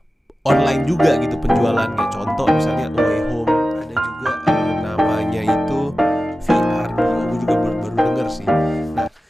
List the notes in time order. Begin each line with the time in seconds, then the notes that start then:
0.49 D#2 D#3 D#4 G4 D5 F5
0.99 D#4 G4 D5 F5
1.49 G1 G2 F4 G#4 B4 G5
1.77 B5 F6
1.98 G#5 D6
2.27 F5 B5
2.47 D#2 D#3 D#4 A#4 C5 G5
2.97 D#4 A#4 C5 D5
3.47 D#4 A#4 C5 A#5
3.97 C6 F6
4.26 D6 G6
4.47 F1 F2 D#4 A4 D5 G5
4.98 D#4 A4 D5 G5
5.47 D#4 A4 D5 G5
5.98 D#4 A4 D5 F5
6.49 A#1 A#2 D#4 A#4 C5 G#5
6.98 D#4 A#4 C5 F5
7.48 D#4 A#4 C5 F5
7.97 D#4 A#4 C5 G5
8.47 D#2 D#3 D#4 G4 D5 F5
8.98 D5 G5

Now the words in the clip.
online juga gitu penjualannya. Contoh misalnya Away Home, ada juga eh, namanya itu VRBO, gue juga baru, baru denger sih. Nah